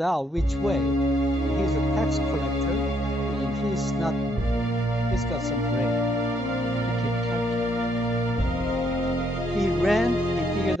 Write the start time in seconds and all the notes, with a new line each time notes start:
0.36 C#2 C#3 C#4 G#4 C#5 F5, taiko
1.37 D#4
2.38 C#4
2.87 G#3
4.37 A#1 A#2 A#3 A#4 D5 F5, taiko
5.13 taiko
5.39 D4
6.39 C4
6.90 A#3
8.38 F1 F2 C4 D#5 F5, taiko
9.38 F4 G#4
10.39 D#4